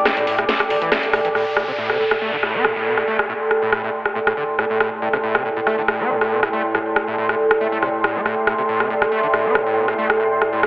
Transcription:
0.00 1.34 A2 medium
0.00 1.34 A4 medium
0.00 1.35 D5 medium
0.00 1.35 G5 medium
0.00 1.37 D6 medium
0.05 cross-stick loud
0.05 snare loud
0.05 closed hi-hat medium
0.17 0.25 A2 loud
0.17 closed hi-hat medium
0.27 0.36 A2 loud
0.27 open hi-hat medium
0.38 0.44 A2 loud
0.38 cross-stick medium
0.38 closed hi-hat medium
0.49 snare loud
0.49 closed hi-hat medium
0.60 cross-stick loud
0.60 closed hi-hat medium
0.70 0.76 A1 loud
0.70 open hi-hat loud
0.82 0.90 E3 medium
0.82 closed hi-hat medium
0.92 0.98 A2 medium
0.92 cross-stick medium
0.92 snare loud
0.92 closed hi-hat medium
1.03 closed hi-hat medium
1.13 1.20 A2 loud
1.13 cross-stick loud
1.13 open hi-hat medium
1.25 1.28 E3 loud
1.25 closed hi-hat medium
1.35 10.67 A2 medium
1.35 1.44 A2 medium
1.35 10.67 A4 medium
1.35 cross-stick medium
1.35 downlifter medium
1.57 1.63 A2 loud
1.57 cross-stick medium
1.68 1.71 C3 loud
1.76 1.91 A2 loud
1.76 10.67 D5 medium
1.81 10.67 C6 medium
1.90 1.98 C3 loud
1.90 cross-stick medium
2.00 2.03 A2 medium
2.11 2.15 A2 loud
2.11 cross-stick medium
2.21 2.31 A3 medium
2.33 2.36 D3 loud
2.37 10.67 G5 medium
2.43 2.56 A2 loud
2.43 cross-stick medium
2.54 2.66 C4 loud
2.64 2.74 A2 loud
2.64 cross-stick medium
2.76 2.87 A2 medium
2.86 2.95 B2 loud
2.97 3.03 A2 loud
2.97 cross-stick medium
3.08 3.17 A3 medium
3.19 cross-stick medium
3.29 3.33 A2 medium
3.51 cross-stick medium
3.62 3.71 A2 loud
3.72 3.82 A2 loud
3.72 cross-stick medium
3.84 3.89 A2 loud
4.06 cross-stick medium
4.15 4.19 A2 medium
4.27 4.33 A2 medium
4.27 cross-stick medium
4.37 4.43 D3 medium
4.59 4.65 A2 loud
4.59 cross-stick medium
4.70 4.79 A2 medium
4.80 4.90 A2 loud
4.80 cross-stick medium
5.02 5.08 A2 loud
5.13 5.17 C3 loud
5.13 cross-stick medium
5.24 5.37 A2 loud
5.35 5.43 C3 loud
5.35 cross-stick medium
5.45 5.49 A2 medium
5.57 5.60 A2 loud
5.67 5.76 A3 medium
5.67 cross-stick medium
5.78 5.81 D3 loud
5.88 6.01 A2 loud
5.88 cross-stick medium
6.00 6.11 C4 loud
6.10 6.19 A2 loud
6.21 6.33 A2 medium
6.21 cross-stick medium
6.31 6.41 B2 loud
6.43 6.48 A2 loud
6.43 cross-stick medium
6.53 6.63 A3 medium
6.75 6.78 A2 medium
6.75 cross-stick medium
6.96 cross-stick medium
7.08 7.16 A2 loud
7.18 7.27 A2 loud
7.29 7.35 A2 medium
7.29 cross-stick medium
7.51 cross-stick medium
7.61 7.67 A3 loud
7.72 7.78 A3 medium
7.82 7.89 C3 loud
7.82 cross-stick medium
8.04 8.17 A2 medium
8.04 cross-stick medium
8.15 8.21 A3 loud
8.25 8.35 A2 loud
8.25 cross-stick medium
8.47 8.53 A2 loud
8.47 cross-stick medium
8.58 8.62 C3 loud
8.69 8.82 A2 loud
8.80 8.89 C3 loud
8.80 cross-stick medium
8.90 8.94 A2 medium
9.02 9.05 A2 loud
9.02 cross-stick medium
9.12 9.21 A3 medium
9.23 9.27 D3 loud
9.33 9.46 A2 loud
9.33 cross-stick medium
9.45 9.57 C4 loud
9.55 9.65 A2 loud
9.55 cross-stick medium
9.66 9.78 A2 medium
9.77 9.86 B2 loud
9.88 9.94 A2 medium
9.88 cross-stick medium
9.98 10.08 A3 medium
10.10 cross-stick medium
10.20 10.24 A2 medium
10.42 cross-stick medium
10.53 10.61 A2 loud
10.63 10.67 A2 loud
10.63 cross-stick medium

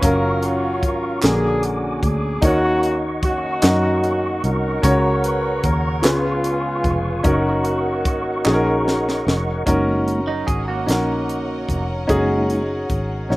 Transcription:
0.00 0.83 F#1 medium
0.00 1.05 F#3 medium
0.00 1.04 C#4 medium
0.00 1.19 F4 medium
0.00 1.20 F5 medium
0.00 1.05 F5 medium
0.00 1.20 C#6 medium
0.00 kick loud
0.00 closed hi-hat medium
0.04 1.20 C#4 medium
0.04 1.06 A#4 medium
0.04 0.44 A#4 medium
0.43 0.83 F#4 medium
0.43 closed hi-hat soft
0.83 1.20 G#1 medium
0.83 1.21 A#4 medium
0.83 kick medium
0.83 closed hi-hat soft
1.22 1.99 A#1 loud
1.22 2.39 A#2 medium
1.22 2.24 D3 medium
1.22 2.40 C#4 medium
1.22 2.40 D4 medium
1.22 2.25 F#4 soft
1.22 2.25 G#4 medium
1.22 2.26 A#4 medium
1.22 2.42 G#5 medium
1.22 2.42 D6 medium
1.22 snare loud
1.22 clap medium
1.22 closed hi-hat medium
1.26 1.64 G#4 medium
1.63 2.04 F#4 medium
1.63 closed hi-hat soft
2.03 2.39 D2 medium
2.03 2.43 G#4 medium
2.03 kick medium
2.03 closed hi-hat soft
2.42 3.23 D#2 medium
2.42 3.59 D#3 medium
2.42 3.44 D#4 medium
2.42 3.45 F#4 medium
2.42 3.45 A#4 medium
2.42 3.46 C#5 medium
2.42 4.82 D#5 medium
2.42 6.01 F#5 medium
2.42 4.82 C#6 medium
2.42 kick loud
2.42 closed hi-hat medium
2.46 3.07 A#3 medium
2.46 3.07 C#4 medium
2.46 2.97 F#4 medium
2.83 closed hi-hat soft
3.23 3.60 F2 medium
3.23 4.40 A#3 medium
3.23 4.40 C#4 medium
3.23 4.40 F#4 medium
3.23 kick medium
3.23 closed hi-hat soft
3.62 4.39 F#2 loud
3.62 4.65 D#4 medium
3.62 4.65 F#4 medium
3.62 4.66 A#4 medium
3.62 4.66 D#5 medium
3.62 snare loud
3.62 clap loud
3.62 closed hi-hat medium
4.04 closed hi-hat soft
4.44 4.80 C2 medium
4.44 5.60 C#4 medium
4.44 5.20 F#4 medium
4.44 5.60 A#4 medium
4.44 closed hi-hat soft
4.82 5.60 C#2 loud
4.82 6.00 C#3 medium
4.82 5.85 C#4 medium
4.82 5.86 F#4 medium
4.82 6.03 C#5 medium
4.82 5.87 C#5 medium
4.82 5.86 A#5 medium
4.82 9.62 C#6 medium
4.82 kick loud
4.82 closed hi-hat medium
5.24 5.64 B4 medium
5.24 closed hi-hat soft
5.64 6.05 D#2 medium
5.64 6.04 A#4 medium
5.64 kick medium
5.64 closed hi-hat soft
6.01 6.81 C#2 loud
6.01 7.20 C#3 medium
6.01 7.21 G#3 medium
6.01 7.05 C#4 medium
6.01 7.06 F4 medium
6.01 7.25 F4 medium
6.01 7.06 G#4 medium
6.01 7.24 B4 medium
6.01 7.07 B4 medium
6.01 7.24 F5 medium
6.01 7.24 G#5 medium
6.01 snare loud
6.01 clap medium
6.01 closed hi-hat medium
6.06 7.22 B3 medium
6.44 closed hi-hat soft
6.84 7.22 F1 medium
6.84 kick medium
6.84 closed hi-hat soft
7.23 8.06 F#1 medium
7.23 8.27 C#4 medium
7.23 8.27 D#4 medium
7.23 8.28 F#4 medium
7.23 8.28 A#4 medium
7.23 9.65 A#4 medium
7.23 9.64 D#5 medium
7.23 9.65 F#5 medium
7.23 kick loud
7.23 closed hi-hat medium
7.27 9.24 A#3 medium
7.27 9.24 D#4 medium
7.27 9.24 F#4 medium
7.65 closed hi-hat soft
8.05 8.43 G#1 medium
8.05 kick loud
8.05 closed hi-hat soft
8.45 9.22 A#1 medium
8.45 9.48 C#4 medium
8.45 9.48 D#4 medium
8.45 9.49 F#4 medium
8.45 8.53 G#4 medium
8.45 snare medium
8.45 clap loud
8.53 9.52 A#4 medium
8.88 snare medium
9.09 snare medium
9.27 9.63 F1 medium
9.27 snare medium
9.66 10.44 F#1 medium
9.66 10.20 G#3 soft
9.66 10.21 A#3 soft
9.66 10.69 C#4 medium
9.66 10.70 D#4 medium
9.66 10.21 D#4 medium
9.66 10.70 F#4 medium
9.66 10.70 A#4 medium
9.66 13.37 A#4 medium
9.66 13.37 C#5 medium
9.66 13.37 D#5 medium
9.66 13.37 F#5 medium
9.66 kick loud
9.66 closed hi-hat medium
10.08 closed hi-hat soft
10.27 10.47 F#3 soft
10.27 10.46 D#4 medium
10.47 10.85 G#1 medium
10.47 10.66 G#4 medium
10.47 kick medium
10.47 closed hi-hat soft
10.68 11.85 A#3 medium
10.68 11.85 F#4 medium
10.86 11.64 A#1 medium
10.86 11.90 C#4 medium
10.86 11.90 D#4 medium
10.86 11.91 F#4 medium
10.86 11.91 A#4 medium
10.86 closed hi-hat medium
10.91 snare medium
11.29 closed hi-hat soft
11.69 12.06 F1 medium
11.69 kick medium
11.69 closed hi-hat soft
12.07 12.86 F#1 medium
12.07 12.62 G#3 soft
12.07 12.62 A#3 soft
12.07 13.11 C#4 medium
12.07 13.11 D#4 medium
12.07 12.63 D#4 medium
12.07 13.12 F#4 medium
12.07 13.12 G#4 medium
12.07 kick loud
12.07 closed hi-hat medium
12.50 closed hi-hat soft
12.90 13.27 G#1 medium
12.90 kick medium
12.90 closed hi-hat soft
13.29 13.37 A#1 medium
13.29 13.37 C#4 medium
13.29 13.37 D#4 medium
13.29 13.37 F#4 medium
13.29 13.37 C#5 medium
13.29 snare soft

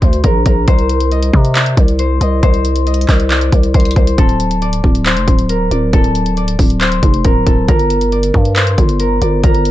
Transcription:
0.00 0.23 D2 loud
0.00 0.23 A#4 loud
0.00 0.67 C5 medium
0.00 1.18 D5 medium
0.00 kick loud
0.00 closed hi-hat medium
0.13 closed hi-hat medium
0.24 0.45 A#1 loud
0.24 0.45 A#4 medium
0.24 kick medium
0.24 closed hi-hat medium
0.46 0.67 A#1 loud
0.46 2.58 A#4 medium
0.46 kick medium
0.46 closed hi-hat medium
0.68 1.31 C2 loud
0.68 1.99 C5 loud
0.68 kick loud
0.68 closed hi-hat medium
0.79 closed hi-hat soft
0.89 closed hi-hat medium
1.00 closed hi-hat medium
1.11 1.61 D#5 medium
1.11 closed hi-hat soft
1.22 closed hi-hat medium
1.33 1.75 C3 loud
1.33 kick medium
1.45 closed hi-hat medium
1.55 2.27 D5 medium
1.55 clap loud
1.55 closed hi-hat medium
1.66 closed hi-hat medium
1.77 2.19 C2 loud
1.77 kick loud
1.77 closed hi-hat medium
1.88 closed hi-hat medium
1.99 2.42 C5 medium
1.99 closed hi-hat medium
2.21 2.42 C2 loud
2.21 2.86 D#5 medium
2.21 closed hi-hat medium
2.43 3.06 C2 loud
2.43 3.74 C5 loud
2.43 kick loud
2.43 closed hi-hat medium
2.54 closed hi-hat soft
2.65 closed hi-hat medium
2.76 closed hi-hat medium
2.87 3.37 D#5 medium
2.87 closed hi-hat soft
2.94 closed hi-hat medium
3.01 closed hi-hat medium
3.09 3.51 C2 loud
3.09 kick medium
3.09 clap medium
3.09 open hi-hat medium
3.20 closed hi-hat medium
3.31 4.62 D5 medium
3.31 clap loud
3.31 closed hi-hat medium
3.41 closed hi-hat medium
3.52 3.73 C2 loud
3.52 kick loud
3.52 closed hi-hat medium
3.63 closed hi-hat medium
3.74 3.95 C2 loud
3.74 3.96 C5 medium
3.74 kick medium
3.74 closed hi-hat medium
3.80 closed hi-hat medium
3.85 closed hi-hat medium
3.91 closed hi-hat medium
3.96 4.17 C2 loud
3.96 5.05 C5 medium
3.96 kick loud
3.96 closed hi-hat soft
4.07 closed hi-hat medium
4.18 4.81 D1 loud
4.18 5.55 A4 loud
4.18 kick loud
4.18 closed hi-hat medium
4.29 closed hi-hat soft
4.40 closed hi-hat medium
4.51 closed hi-hat medium
4.62 5.71 D5 medium
4.62 closed hi-hat soft
4.73 closed hi-hat medium
4.84 5.18 D1 loud
4.84 kick medium
4.95 closed hi-hat medium
5.06 6.80 C5 medium
5.06 clap loud
5.06 closed hi-hat medium
5.17 5.27 F1 loud
5.17 closed hi-hat medium
5.28 5.70 D1 loud
5.28 kick loud
5.28 closed hi-hat medium
5.39 closed hi-hat medium
5.49 5.99 A#4 medium
5.49 closed hi-hat medium
5.71 5.92 D1 loud
5.71 6.37 D5 medium
5.71 closed hi-hat medium
5.93 6.56 D1 loud
5.93 7.31 A4 loud
5.93 kick loud
5.93 closed hi-hat medium
6.04 closed hi-hat soft
6.15 closed hi-hat medium
6.26 closed hi-hat medium
6.37 8.12 D5 medium
6.37 closed hi-hat soft
6.48 closed hi-hat medium
6.59 7.01 D1 loud
6.59 kick medium
6.59 open hi-hat medium
6.70 closed hi-hat medium
6.81 8.56 C5 medium
6.81 clap loud
6.81 closed hi-hat medium
6.92 closed hi-hat medium
7.03 7.24 F1 loud
7.03 kick loud
7.03 closed hi-hat medium
7.14 closed hi-hat medium
7.25 7.46 D1 loud
7.25 7.52 A#4 medium
7.25 kick medium
7.25 closed hi-hat medium
7.46 7.68 D1 loud
7.46 7.74 A4 medium
7.46 kick loud
7.46 closed hi-hat medium
7.68 8.32 G1 loud
7.68 8.99 A#4 loud
7.68 kick loud
7.68 closed hi-hat medium
7.79 closed hi-hat soft
7.90 closed hi-hat medium
8.01 closed hi-hat medium
8.12 9.21 D5 medium
8.12 closed hi-hat soft
8.23 closed hi-hat medium
8.34 8.76 G2 loud
8.34 kick medium
8.45 closed hi-hat medium
8.56 9.71 C5 medium
8.56 clap loud
8.56 closed hi-hat medium
8.67 closed hi-hat medium
8.78 9.20 G1 loud
8.78 kick loud
8.78 closed hi-hat medium
8.89 closed hi-hat medium
9.00 9.43 A#4 medium
9.00 closed hi-hat medium
9.22 9.43 G1 loud
9.22 9.71 D5 medium
9.22 closed hi-hat medium
9.43 9.71 G1 loud
9.43 9.71 A#4 loud
9.43 kick loud
9.43 closed hi-hat medium
9.55 closed hi-hat soft
9.65 closed hi-hat medium

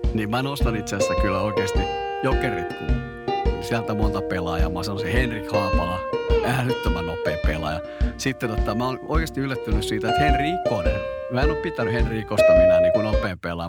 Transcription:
0.00 0.57 G3 medium
0.00 0.60 A#3 soft
0.00 0.59 F4 soft
0.00 0.42 A#4 medium
0.04 kick medium
0.43 0.63 A#4 soft
0.60 1.14 C3 medium
0.60 2.89 A#3 soft
0.60 kick medium
1.00 1.56 C5 loud
1.17 1.71 G3 medium
1.17 kick medium
1.57 1.75 A#4 loud
1.74 2.28 G2 medium
1.74 2.90 G4 loud
1.74 kick medium
2.31 2.85 G3 medium
2.31 2.69 F4 medium
2.31 kick medium
2.70 3.84 F4 medium
2.89 3.42 C3 medium
2.89 5.16 A#3 soft
2.89 kick medium
3.28 3.39 G4 medium
3.45 3.99 G3 medium
3.45 4.97 A#4 medium
3.45 kick medium
3.84 5.14 D#4 soft
4.02 4.55 G2 medium
4.02 kick medium
4.59 5.13 G3 medium
4.59 kick medium
4.99 5.53 A#4 soft
5.16 5.69 G2 medium
5.16 7.45 D4 soft
5.16 kick medium
5.54 6.11 C5 loud
5.73 6.27 A#3 medium
5.73 kick medium
6.13 6.30 A#4 loud
6.30 6.83 G2 medium
6.30 6.46 G4 loud
6.30 kick medium
6.69 7.25 A#4 loud
6.87 7.41 A#3 medium
6.87 kick medium
7.26 9.53 D5 medium
7.44 7.98 G2 medium
7.44 9.70 D4 soft
7.44 kick medium
7.84 8.42 F4 soft
8.01 8.55 A#3 medium
8.01 kick medium
8.42 9.71 F4 soft
8.58 9.12 G2 medium
8.58 kick medium
9.15 9.69 A#3 medium
9.15 kick medium
9.55 9.71 A#4 soft
9.72 10.26 D3 medium
9.72 11.98 F#4 soft
9.72 kick medium
10.08 10.65 F5 loud
10.28 10.82 D4 medium
10.28 kick medium
10.65 11.42 D5 loud
10.86 11.40 A3 medium
10.86 11.42 C5 medium
10.86 kick medium
11.42 11.97 D4 medium
11.42 11.80 A4 medium
11.42 kick medium
11.81 12.00 A4 medium
11.99 12.54 C3 medium
11.99 13.26 G4 soft
11.99 kick medium
12.38 12.94 D#5 loud
12.56 13.10 C4 medium
12.56 kick medium
12.94 13.26 D5 loud
13.13 13.26 G2 medium
13.13 13.26 C5 medium
13.13 kick medium

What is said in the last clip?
Niin mä nostan itse asiassa kyllä oikeasti jokerit, kun sieltä monta pelaajaa. Mä sanoisin Henrik Haapala, älyttömän nopea pelaaja. Sitten tota, mä oon oikeasti yllättynyt siitä, että Henri Ikonen, mä en ole pitänyt Henri Ikosta minä niin nopean pelaaja.